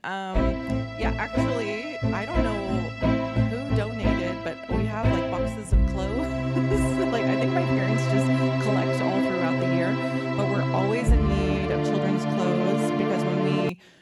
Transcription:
0.35 double bass section A1, cello section A2, viola section C4, violin section E4 E5, taiko
0.69 double bass section A1, cello section A2, viola section C4, violin section C4
1.02 double bass section A1, cello section A2, violin section A3, viola section C4
1.35 double bass section A1, cello section A2, viola section C4, violin section E4
2.03 double bass section A1, cello section A2, violin section A3, viola section C4
2.36 double bass section A1, cello section A2, viola section C4, violin section E4
2.69 double bass section A1, cello section A2, violin section C4, viola section C4
3.02 double bass section A1, cello section A2, viola section C4, violin section E4
3.36 double bass section A1, cello section A2, viola section C4, violin section C4
3.69 double bass section A1, cello section A2, violin section A3, viola section C4
4.03 double bass section A1, cello section A2, viola section C4, violin section E4
4.70 double bass section A1, cello section A2, violin section A3, viola section C4
5.04 double bass section A1, cello section A2, viola section C4, violin section E4
5.37 double bass section A1, cello section A2, viola section C4, violin section C4
5.71 double bass section C2, cello section C3, viola section C4, violin section E4 E5, taiko
6.73 taiko
11.07 double bass section D2, cello section D3, viola section A3, violin section F4 D5, taiko

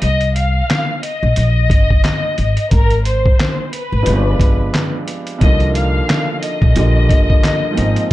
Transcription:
0.02 upright bass C2, violin section D#5, closed hi-hat
0.21 closed hi-hat
0.36 violin section F5, closed hi-hat
0.70 snare, clap, closed hi-hat
1.03 violin section D#5, closed hi-hat
1.23 upright bass A#1
1.36 upright bass A#1, closed hi-hat
1.70 upright bass G1, kick, closed hi-hat
1.90 kick
2.05 snare, clap, closed hi-hat
2.38 upright bass G#1, closed hi-hat
2.57 closed hi-hat
2.71 upright bass G#1, violin section A#4, kick, closed hi-hat
2.90 closed hi-hat
3.05 violin section C5, closed hi-hat
3.26 kick
3.39 snare, clap, closed hi-hat
3.73 violin section B4, closed hi-hat
3.92 upright bass G#1
4.03 upright piano G2 F3, closed hi-hat
4.07 upright bass G1, upright piano G#3 B3 C4
4.17 upright piano D4
4.40 upright bass G1, kick, closed hi-hat
4.75 snare, clap, closed hi-hat
5.08 closed hi-hat
5.27 closed hi-hat
5.38 upright piano C2 D#3, upright bass C2, kick, closed hi-hat
5.42 upright piano F3 A#3, violin section D#5
5.46 upright piano D3
5.60 closed hi-hat
5.75 violin section F5, closed hi-hat
6.09 snare, clap, closed hi-hat
6.42 violin section D#5, closed hi-hat
6.62 upright bass A#1, kick
6.75 upright bass A#1, upright piano A#2 D3 F3 G3 A#3, closed hi-hat
7.09 upright bass G1, kick, closed hi-hat
7.30 kick
7.44 snare, clap, closed hi-hat
7.71 upright piano G#2 F3
7.75 upright bass G#1, upright piano A#2 C4, closed hi-hat
7.79 upright piano D#4
7.96 closed hi-hat

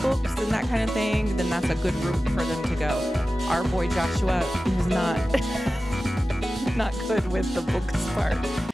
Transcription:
Already playing: analog polysynth B3 C#4 E4 G#5, string section B3 B4
0.00 slap bass A1
0.11 kick, closed hi-hat, shaker
0.25 slap bass E2, muted clean electric guitar stroke, closed hi-hat, shaker
0.36 clean electric guitar G#4 A4 C#5, open hi-hat, shaker
0.50 slap bass A1, closed hi-hat, shaker
0.62 muted clean electric guitar stroke, kick, snare, closed hi-hat, shaker
0.75 slap bass A2, muted clean electric guitar stroke, closed hi-hat, shaker
0.87 analog polysynth B3 D#4 E4 C#5, clean electric guitar E4 B4 C#5, open hi-hat, shaker
1.01 closed hi-hat, shaker
1.12 slap bass C#2, analog polysynth B3 E4 G#4 D#5, kick, closed hi-hat, shaker
1.26 muted clean electric guitar stroke, closed hi-hat, shaker
1.38 open hi-hat, shaker
1.51 muted clean electric guitar stroke, muted slap bass stroke, closed hi-hat, shaker
1.63 slap bass C#3, muted clean electric guitar stroke, kick, snare, closed hi-hat, shaker
1.76 open hi-hat, shaker
1.88 slap bass C#2, open hi-hat, shaker
2.02 slap bass C#2, closed hi-hat, shaker
2.14 kick, closed hi-hat, shaker
2.26 slap bass C#2, muted clean electric guitar stroke, closed hi-hat, shaker
2.38 clean electric guitar E4 B4 C#5, open hi-hat, shaker
2.51 muted slap bass stroke, closed hi-hat, shaker
2.64 slap bass F#2, muted clean electric guitar stroke, kick, snare, closed hi-hat, shaker
2.77 muted clean electric guitar stroke, closed hi-hat, shaker
2.88 analog polysynth B3 D#4 F#4 C#5, clean electric guitar E4 G#4 D#5, open hi-hat, shaker
3.02 closed hi-hat, shaker
3.13 slap bass E2, analog polysynth B3 F#4 G#4 D#5, kick, closed hi-hat, shaker
3.27 muted clean electric guitar stroke, closed hi-hat, shaker
3.39 open hi-hat, shaker
3.52 muted clean electric guitar stroke, muted slap bass stroke, closed hi-hat, shaker
3.64 slap bass E1, muted clean electric guitar stroke, kick, snare, closed hi-hat, shaker
3.78 closed hi-hat, shaker
3.90 slap bass E2, open hi-hat, shaker
4.03 slap bass E2, closed hi-hat, shaker
4.15 muted slap bass stroke, kick, closed hi-hat, shaker
4.28 slap bass B1, muted clean electric guitar stroke, closed hi-hat, shaker
4.40 clean electric guitar E4 G#4 C#5, open hi-hat, shaker
4.54 slap bass E2, closed hi-hat, shaker
4.66 muted clean electric guitar stroke, kick, snare, closed hi-hat, shaker
4.79 slap bass E1, muted clean electric guitar stroke, closed hi-hat, shaker
4.91 analog polysynth A3 B3 E4 B4, clean electric guitar G#4 A4 B4 E5, open hi-hat, shaker
5.03 closed hi-hat, shaker
5.16 slap bass F#2, analog polysynth A3 B3 E4 G#5, kick, closed hi-hat, shaker
5.29 muted clean electric guitar stroke, closed hi-hat, shaker
5.41 open hi-hat, shaker
5.54 muted slap bass stroke, muted clean electric guitar stroke, closed hi-hat, shaker
5.66 slap bass F#1, muted clean electric guitar stroke, kick, snare, closed hi-hat, shaker
5.79 open hi-hat, shaker
5.91 slap bass F#2, open hi-hat, shaker
6.05 slap bass F#2, closed hi-hat, shaker
6.17 kick, closed hi-hat, shaker
6.30 slap bass F#2, muted clean electric guitar stroke, closed hi-hat, shaker
6.42 clean electric guitar G#4 A4 B4 F#5, open hi-hat, shaker
6.55 muted slap bass stroke, closed hi-hat, shaker
6.66 slap bass B2, muted clean electric guitar stroke, kick, snare, closed hi-hat, shaker
6.80 muted clean electric guitar stroke, closed hi-hat, shaker
6.92 analog polysynth A3 B3 E4 B4, open hi-hat, shaker
7.05 closed hi-hat, shaker
7.16 slap bass A1, string section F#3 F#4, analog polysynth B3 C#4 E4 G#5, muted clean electric guitar stroke, kick, closed hi-hat, shaker
7.30 muted clean electric guitar stroke, closed hi-hat, shaker
7.43 open hi-hat, shaker
7.55 muted clean electric guitar stroke, muted slap bass stroke, closed hi-hat, shaker
7.68 slap bass A2, muted clean electric guitar stroke, kick, snare, closed hi-hat, shaker
7.82 closed hi-hat, shaker
7.93 slap bass A1, open hi-hat, shaker
8.06 slap bass A1, closed hi-hat, shaker
8.18 muted slap bass stroke, kick, closed hi-hat, shaker
8.31 slap bass E2, muted clean electric guitar stroke, closed hi-hat, shaker
8.43 clean electric guitar G#4 A4 C#5, open hi-hat, shaker
8.57 slap bass A1, closed hi-hat, shaker

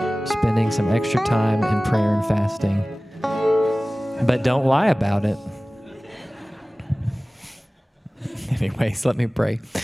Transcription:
Already playing: steel-string acoustic guitar F#2, clean electric guitar F#4
0.00 steel-string acoustic guitar C#3 F#3 A3 F#4 G#4
0.30 steel-string acoustic guitar C#3 E3, clean electric guitar G#4
0.50 steel-string acoustic guitar C#3 E3
0.63 steel-string acoustic guitar C#3 E3 C#4 E4 G#4
1.16 steel-string acoustic guitar E3, clean electric guitar G#4
1.27 steel-string acoustic guitar C#3 E3 C#4 E4 G#4
1.62 clean electric guitar F#4
1.94 clean electric guitar E4
2.12 steel-string acoustic guitar C#3 E3
2.25 steel-string acoustic guitar C#3 E3
2.59 steel-string acoustic guitar C#3 E3 C#4 E4 G#4
2.92 steel-string acoustic guitar C#3 E3
3.12 steel-string acoustic guitar C#3 E3
3.22 steel-string acoustic guitar A2 E3, clean electric guitar C#4
3.27 steel-string acoustic guitar A3 C#4
3.32 steel-string acoustic guitar E4 A4

